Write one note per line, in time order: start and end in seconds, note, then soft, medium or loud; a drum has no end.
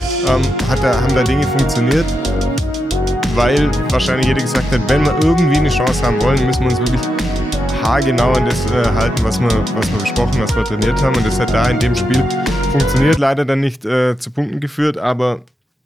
0.00 2.55 C#3 medium
0.00 2.55 F#3 medium
0.00 2.55 A#3 medium
0.00 0.56 F4 loud
0.00 2.55 A#4 medium
0.00 2.55 F5 medium
0.10 closed hi-hat soft
0.27 0.51 F#1 loud
0.27 closed hi-hat medium
0.43 closed hi-hat soft
0.60 0.84 F#1 loud
0.60 1.06 G#4 loud
0.60 snare loud
0.60 closed hi-hat medium
0.77 closed hi-hat soft
0.93 1.17 F#1 medium
0.93 closed hi-hat soft
1.09 1.60 F#4 loud
1.09 closed hi-hat soft
1.26 1.50 F#2 medium
1.26 kick loud
1.26 closed hi-hat loud
1.42 closed hi-hat soft
1.59 1.71 F#1 medium
1.59 2.26 D#4 loud
1.59 closed hi-hat medium
1.75 closed hi-hat soft
1.92 2.16 F#1 medium
1.92 snare loud
1.92 closed hi-hat medium
2.08 closed hi-hat soft
2.25 2.49 F#1 loud
2.25 2.59 C#4 medium
2.25 closed hi-hat medium
2.41 closed hi-hat soft
2.58 2.70 F#1 loud
2.58 5.19 B2 medium
2.58 5.19 D#3 medium
2.58 5.19 G#3 medium
2.58 2.92 D#4 loud
2.58 5.19 D#4 medium
2.58 5.19 G#4 medium
2.58 kick loud
2.58 closed hi-hat medium
2.74 closed hi-hat soft
2.91 3.15 F#1 loud
2.91 3.57 F#4 loud
2.91 closed hi-hat medium
3.07 closed hi-hat soft
3.24 3.48 F#1 loud
3.24 snare loud
3.24 closed hi-hat medium
3.40 closed hi-hat soft
3.57 3.81 F#1 medium
3.57 closed hi-hat soft
3.73 closed hi-hat soft
3.90 4.14 F#2 medium
3.90 kick loud
3.90 closed hi-hat loud
4.06 closed hi-hat soft
4.23 4.35 F#1 medium
4.23 closed hi-hat medium
4.39 closed hi-hat soft
4.56 4.80 F#1 medium
4.56 snare loud
4.56 closed hi-hat medium
4.72 closed hi-hat soft
4.89 5.13 F#1 loud
4.89 5.89 F#4 loud
4.89 closed hi-hat medium
5.05 closed hi-hat soft
5.22 5.34 F#1 loud
5.22 7.83 D#3 medium
5.22 13.09 F#3 medium
5.22 7.83 A#3 medium
5.22 10.45 B3 medium
5.22 10.45 F#4 medium
5.22 kick loud
5.22 closed hi-hat medium
5.38 closed hi-hat soft
5.54 5.78 F#1 loud
5.54 closed hi-hat medium
5.71 closed hi-hat soft
5.87 6.11 F#1 medium
5.87 6.39 G#4 loud
5.87 snare loud
5.87 closed hi-hat medium
6.04 closed hi-hat soft
6.20 6.44 F#1 medium
6.20 closed hi-hat soft
6.37 6.86 F#4 loud
6.37 closed hi-hat soft
6.53 6.77 F#2 medium
6.53 kick loud
6.53 closed hi-hat medium
6.70 closed hi-hat soft
6.86 6.98 F#1 medium
6.86 7.48 D#4 loud
6.86 closed hi-hat medium
7.03 closed hi-hat soft
7.19 7.43 F#1 medium
7.19 snare loud
7.19 closed hi-hat medium
7.36 closed hi-hat soft
7.52 7.76 F#1 loud
7.52 7.87 C#4 medium
7.52 closed hi-hat medium
7.69 closed hi-hat soft
7.85 7.97 F#1 loud
7.85 10.46 E3 medium
7.85 10.46 G#3 medium
7.85 8.20 E4 loud
7.85 kick loud
7.85 closed hi-hat medium
8.02 closed hi-hat soft
8.18 8.42 F#1 loud
8.18 8.84 G#4 loud
8.18 closed hi-hat medium
8.35 closed hi-hat soft
8.51 8.75 F#1 loud
8.51 snare loud
8.51 closed hi-hat medium
8.68 closed hi-hat soft
8.84 9.08 F#1 medium
8.84 closed hi-hat soft
9.01 closed hi-hat soft
9.17 9.41 F#2 medium
9.17 kick loud
9.17 closed hi-hat medium
9.34 closed hi-hat soft
9.50 9.62 F#1 medium
9.50 closed hi-hat medium
9.67 closed hi-hat soft
9.83 9.95 F#1 medium
9.83 snare loud
9.83 closed hi-hat medium
10.00 closed hi-hat soft
10.16 10.40 F#1 medium
10.16 closed hi-hat medium
10.33 closed hi-hat soft
10.49 10.61 F#1 medium
10.49 13.10 A#2 medium
10.49 13.10 C#3 medium
10.49 10.63 A#4 loud
10.49 13.10 F5 medium
10.49 kick loud
10.49 closed hi-hat medium
10.66 closed hi-hat soft
10.82 11.06 F#1 loud
10.82 11.27 F#3 medium
10.82 11.27 A#3 medium
10.82 11.27 F4 medium
10.82 11.16 A#4 loud
10.82 closed hi-hat medium
10.99 closed hi-hat soft
11.15 11.39 F#1 loud
11.15 11.49 F#4 medium
11.15 snare loud
11.15 closed hi-hat medium
11.31 11.58 F#3 medium
11.31 11.58 A#3 medium
11.31 11.58 F4 medium
11.31 closed hi-hat soft
11.48 11.72 F#1 medium
11.48 11.82 D#4 medium
11.48 closed hi-hat soft
11.64 closed hi-hat soft
11.81 12.05 F#2 medium
11.81 12.15 F4 loud
11.81 kick loud
11.81 closed hi-hat medium
11.97 12.43 F#3 medium
11.97 12.43 A#3 medium
11.97 12.43 F4 loud
11.97 closed hi-hat soft
12.14 12.26 F#1 medium
12.14 12.46 F#4 loud
12.14 closed hi-hat medium
12.30 closed hi-hat soft
12.47 12.71 F#1 medium
12.47 12.63 F#3 medium
12.47 12.63 A#3 medium
12.47 12.63 F4 loud
12.47 12.77 A#4 loud
12.47 snare loud
12.47 closed hi-hat medium
12.63 closed hi-hat soft
12.80 13.04 F#1 loud
12.80 13.18 B4 loud
12.80 closed hi-hat medium
12.96 13.18 G#3 medium
12.96 13.18 B3 medium
12.96 13.18 D#4 loud
12.96 closed hi-hat soft
13.13 13.18 F#1 loud
13.13 13.18 B2 medium
13.13 13.18 D#3 medium
13.13 13.18 G#3 medium
13.13 13.18 D#4 medium
13.13 13.18 G#4 medium
13.13 kick loud
13.13 closed hi-hat medium